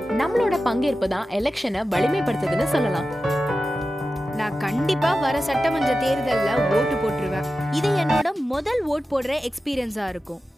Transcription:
grand piano
0.09 D4 A4
0.23 C4 F#4
0.37 G3 B3 D4 G4
1.95 D3 D5 F#5
2.22 D3
2.47 D3 E5
2.59 C#5
2.72 D3 A4 D5
2.98 D3
3.11 B4
3.24 D3 A4 C#5
3.49 D3 G4 B4
3.76 D3
4.01 D3
4.28 D3
4.52 D3
4.78 D3
5.02 C#3 E5 A5
5.29 C#3
5.54 C#3 E5 G5
5.81 C#3 D5 F#5
6.06 C#3
6.31 C#3 C#5 E5
6.56 D3 D5
6.65 C#5
6.71 A4 D5
6.83 D3
7.09 D3
7.34 D3
7.58 D3
7.83 D3
8.09 A2 F#5 A5

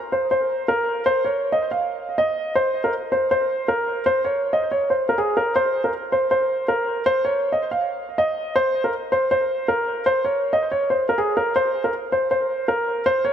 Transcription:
grand piano
0.12 C5
0.31 C5
0.68 A#4
1.06 C5
1.25 C#5
1.52 D#5
1.71 F5
2.18 D#5
2.55 C5
2.84 A#4
3.12 C5
3.31 C5
3.68 A#4
4.06 C5
4.25 C#5
4.53 D#5
4.72 C#5
4.90 C5
5.09 A#4
5.18 G#4
5.37 A#4
5.56 C5
5.84 A#4
6.12 C5
6.31 C5
6.68 A#4
7.06 C5
7.25 C#5
7.52 D#5
7.71 F5
8.18 D#5
8.56 C5
8.84 A#4
9.12 C5
9.31 C5
9.68 A#4
10.06 C5
10.25 C#5
10.53 D#5
10.72 C#5
10.90 C5
11.09 A#4
11.18 G#4
11.37 A#4
11.56 C5
11.84 A#4
12.12 C5
12.31 C5
12.68 A#4
13.06 C5
13.25 C#5

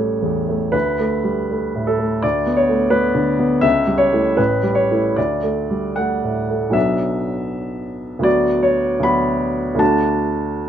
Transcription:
grand piano
Already playing: A1 G3 A3 C#5
0.22 E2
0.49 A3
0.72 D2 B4
0.99 A3
1.24 G3
1.51 A3
1.75 A2
1.87 A4
1.99 A3
2.22 D2 D5
2.46 B3
2.56 C#5
2.69 A3
2.90 B3 B4
3.15 D3
3.39 B3
3.61 C#2 E5
3.87 G3
3.98 C#5
4.13 A3 E4
4.37 A1 B4
4.63 G3
4.75 C#5
4.91 A3 E4
5.16 D2 D5
5.43 A3
5.70 G3
5.96 A3 F#5
6.24 A2
6.50 A3
6.70 B1 F#3 B3 D4 E5
8.19 D2 F#3 B3
8.23 F#4 D5
8.63 C#5
9.00 D2 F#3 B3 B5
9.04 F#4
9.75 D2 A3 D4
9.79 F#4 A5

